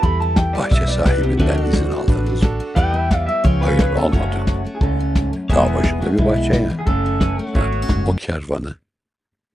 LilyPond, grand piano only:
\new Staff \with { instrumentName = "Grand piano" } { \time 4/4 \key e \minor \tempo 4 = 176 <e' g' a'>4 <e' g' a'>4 <e' g' b'>4 <e' g' d''>4 | <d' fis' a'>4 <d' fis' c''>4 <d' fis' b'>4 <d' fis' a'>4 | <e' g' b'>4 <e' g' d''>4 <eis' gis' cis''>4 <eis' gis' cis''>4 | \key fis \minor r1 |
r1 | r1 | }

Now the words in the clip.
bahçe sahibinden izin aldınız mı? Hayır almadık. Dağ başında bir bahçe yani. Ha, o kervanı